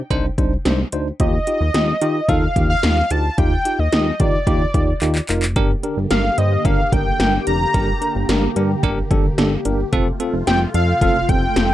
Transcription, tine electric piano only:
0.11 D4 D#4 C5
0.38 D4 D#4 C5
0.65 D4 D#4 C5
0.93 D4 D#4 C5
1.20 D#4 F4 G4
1.47 D#4 F4 G4
1.75 D#4 F4 G4
2.02 D#4 F4 G4
2.29 D#4 F4 A4
2.56 D#4 F4 G4
2.84 D#4 F4 G4
3.11 D#4 F4 G4
3.38 D#4 F4 G4
3.65 D#4 F4 G4
3.92 D#4 F4 G4
4.20 D#4 F4 G4
4.47 D#4 F4 G4
4.74 D#4 F4 G4
5.02 D#4 F4 G4
5.29 D#4 F4 A#4
5.56 D4 G4 A#4
5.83 D4 G4 A#4
6.11 D4 G4 A#4
6.38 D4 G4 C5
6.65 D4 G4 A#4
6.92 D4 G4 A#4
7.20 D4 G4 A#4
7.47 D4 G4 A#4
7.74 D4 G4 A#4
8.02 D4 G4 A#4
8.29 D4 G4 A#4
8.56 D4 G4 A#4
8.84 D4 G4 A#4
9.11 D4 G4 A4
9.38 D4 G4 A4
9.65 D4 G4 A#4
9.93 C4 F4 A4
10.20 C4 F4 A4
10.47 C4 F4 G4
10.75 C4 F4 A4
11.02 C4 F4 A4
11.29 C4 F4 A4
11.56 C4 F4 A4

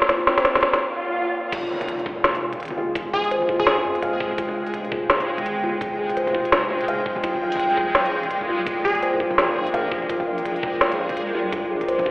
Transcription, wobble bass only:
1.52 F1
2.24 F1
2.60 G1
3.31 G1
3.85 F2
4.38 F1
5.10 F1
5.46 G1
6.17 F1
6.92 E1
7.13 D#1
7.24 A#1
7.95 A#1
8.31 C2
9.02 C2
9.56 A#1
10.10 A#1
10.81 A#1
11.17 C2
11.67 B1
11.88 A#1

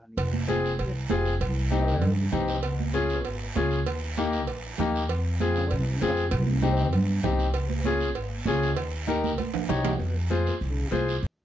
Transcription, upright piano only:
0.48 C4 F4 G#4
1.10 C4 F4 G#4
1.71 C4 D#4 G4
2.32 C4 D#4 G4
2.94 C#4 F4 G#4
3.56 C#4 F4 G#4
4.18 A#3 D#4 G4
4.79 A#3 D#4 G4
5.40 C4 F4 G#4
6.01 C4 F4 G#4
6.62 C4 D#4 G4
7.23 C4 D#4 G4
7.85 C#4 F4 G#4
8.47 C#4 F4 G#4
9.07 D#4 G4 A#4
9.69 D#4 G4 C#5
10.30 F4 G#4 C5
10.91 F4 G#4 C5

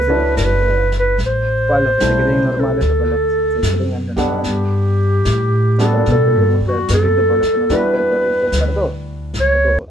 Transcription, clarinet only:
Already playing: B4
0.37 A#4
0.44 B4
0.99 B4
1.26 C5
2.60 A4
4.49 G4
5.84 A4
6.11 A4
6.67 F#4
6.94 A4
7.76 B4
9.40 C#5

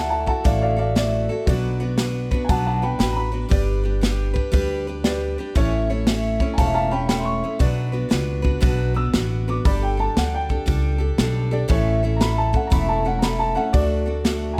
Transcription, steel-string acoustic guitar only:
Already playing: A3 E4 F#4 A4
0.26 E4 F#4 A4
0.44 D3 A3 E4 F#4 A4
0.76 E4 F#4 A4
0.95 A3 E4 F#4 A4
1.29 E4 F#4 A4
1.48 B2 F#3 B3 D4 F#4 B4
1.80 B3 D4 F#4 B4
1.97 B3 D4 F#4 B4
2.31 B3 D4 F#4 B4
2.49 B2 F#3 B3 D4 F#4 B4
2.82 B3 D4 F#4 B4
2.99 B3 D4 F#4 B4
3.32 B3 D4 F#4 B4
3.49 G3 D4 G4 B4
3.83 D4 G4 B4
4.01 G3 D4 G4 B4
4.34 D4 G4 B4
4.52 G3 D4 G4 B4
4.87 D4 G4 B4
5.05 G3 D4 G4 B4
5.38 D4 G4 B4
5.55 A2 E3 A3 C#4 E4 C#5
5.90 A3 C#4 E4 C#5
6.07 A3 C#4 E4 C#5
6.41 A3 C#4 E4 C#5
6.58 A2 E3 A3 C#4 E4 C#5
6.91 A3 C#4 E4 C#5
7.09 A3 C#4 E4 C#5
7.44 A3 C#4 E4 C#5
7.59 B2 F#3 B3 D4 F#4 B4
7.92 B3 D4 F#4 B4
8.09 B3 D4 F#4 B4
8.42 B3 D4 F#4 B4
8.60 B2 F#3 B3 D4 F#4 B4
8.94 B3 D4 F#4 B4
9.13 B3 D4 F#4 B4
9.48 B3 D4 F#4 B4
9.65 G3 D4 G4 A4
9.97 D4 G4 A4
10.16 G3 D4 G4 A4
10.49 D4 G4 A4
10.66 G3 D4 G4 A4
10.98 D4 G4 A4
11.19 G3 D4 G4 A4
11.51 D4 G4 A4
11.68 A2 E3 A3 C#4 E4 A4
12.03 A3 C#4 E4 A4
12.20 A3 C#4 E4 A4
12.53 A3 C#4 E4 A4
12.70 A2 E3 A3 C#4 E4 A4
13.05 A3 C#4 E4 A4
13.22 A3 C#4 E4 A4
13.55 A3 C#4 E4 A4
13.73 D3 A3 D4 F#4 A4
14.06 D4 F#4 A4
14.24 A3 D4 F#4 A4

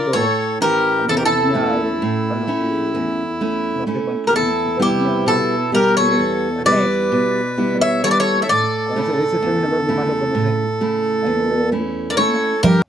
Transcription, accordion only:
Already playing: A#4
0.15 A4
0.62 G4
1.09 E4
1.17 G4
1.24 E4
4.28 G4
4.36 E4
4.82 E4
5.28 E4
5.75 G4
5.98 A4
6.66 B4
7.82 C#5
8.05 A4
8.13 B4
8.21 A4
8.44 C#5
8.53 A4
12.11 A#4
12.20 A4
12.66 G4

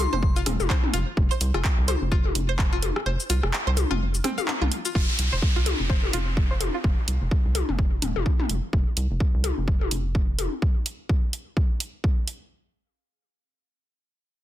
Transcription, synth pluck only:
0.13 C5
0.36 F4
0.70 C5
0.93 F4
1.31 C5
1.54 F4
1.88 C5
2.12 F4
2.49 C5
2.73 F4
3.06 C5
3.30 F4
3.67 C5
3.91 F4
4.24 C4
4.38 F5
4.62 F4
4.85 F4
4.95 F4
5.32 C5
5.56 F4
5.90 C5
6.13 F4
6.51 C5
6.74 F4

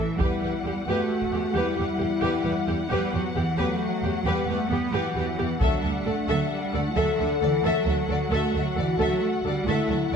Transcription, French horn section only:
Already playing: A3
0.20 E4
0.87 F#4
1.54 E4
2.89 B3
3.57 A3
4.25 G3
4.92 F#3
5.39 B3
5.61 D4
6.96 A4
8.31 F#4
9.66 E4

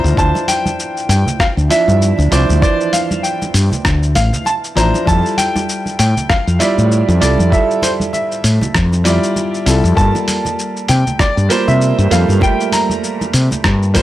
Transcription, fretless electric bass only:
0.04 D2
0.17 D2
1.09 G2
1.57 D2
1.88 G2
2.19 D2
2.32 C2
2.49 D2
3.54 G2
3.85 D2
4.15 A1
4.77 A1
5.07 F2
5.99 A2
6.47 F2
6.78 A2
7.08 F2
7.22 C2
7.39 F2
8.44 A2
8.75 F2
9.66 C2
9.84 F2
9.97 G2
10.89 C3
11.37 G2
11.68 C3
11.99 G2
12.11 F2
12.29 G2
13.34 C3
13.64 G2
13.95 G1

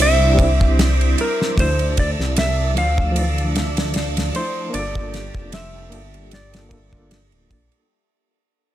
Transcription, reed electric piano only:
Already playing: G3 C4 D4 E4
0.19 G3 C4 D4
0.24 E4
0.35 G3 C4
0.41 D4 E4
1.56 F3 A3 D4
1.61 E4
2.75 F3 A3 D4
2.79 F4
3.12 F3 A3
3.18 E3 D4
4.33 F3 A3 D4
4.38 E4
4.70 A#3 D4
4.76 F4 A4
5.90 A#3 D4 F4
5.95 A4
6.51 A#3 D4 F4
6.56 A4
6.69 A#3 D4 F4
6.74 A4
6.89 A#3 D4
6.95 F4 A4

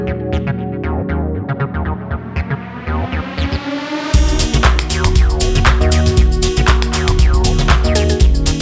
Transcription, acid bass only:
0.07 D#2
0.32 D#2
0.47 C#3
0.83 D#2
0.98 A#2
1.09 D#2
1.34 G#2
1.48 C#3
1.60 C#3
1.74 D#2
1.85 D#2
2.10 D#2
2.36 D#2
2.50 C#3
2.87 D#2
3.01 A#2
3.12 D#2
3.38 D#2
3.52 D#2
4.14 D#2
4.39 D#2
4.54 C#3
4.90 D#2
5.04 A#2
5.16 D#2
5.41 G#2
5.55 C#3
5.67 C#3
5.81 D#2
5.92 D#2
6.17 D#2
6.43 D#2
6.57 C#3
6.94 D#2
7.08 A#2
7.19 D#2
7.44 G#2
7.59 C#3
7.70 C#3
7.84 D#2
7.95 D#2
8.21 D#2
8.46 D#2

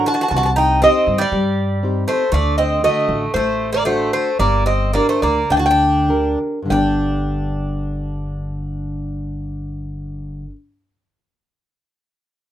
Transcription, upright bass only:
0.31 C2
1.07 G2
1.32 G2
2.32 D2
3.08 A1
3.34 A1
4.39 G1
5.22 D2
5.50 D2
6.70 G1

